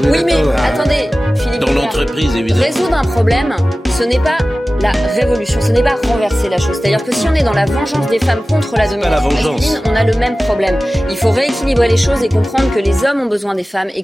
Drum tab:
HH |x-xxx-xxx-xxx-xx|x-xxx-xxx-xxx-xx|x-xxx-xxx-xxx-xx|x-xxx-xxx-xxx-xx|
SD |----o-------o---|----o-------o---|----o-------o---|----o-------o---|
BD |o-----o-o-------|o-----o-o-------|o-----o-o-------|o-----o-o-------|

HH |x-xxx-xxx-xxx-xx|x-xxx-xxx-xxx-xx|
SD |----o-------o---|----o-------o---|
BD |o-----o-o-------|o-----o-o-------|